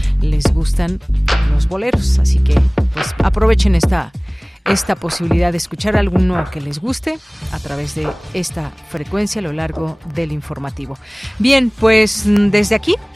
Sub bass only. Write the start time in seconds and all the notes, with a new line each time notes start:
0.03 F#1
0.45 F1
0.88 G1
1.09 G1
1.30 A1
1.93 C2
3.20 F1
3.41 B1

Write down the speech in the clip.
les gustan los boleros, así que pues aprovechen esta esta posibilidad de escuchar alguno que les guste a través de esta frecuencia a lo largo del informativo. Bien, pues desde aquí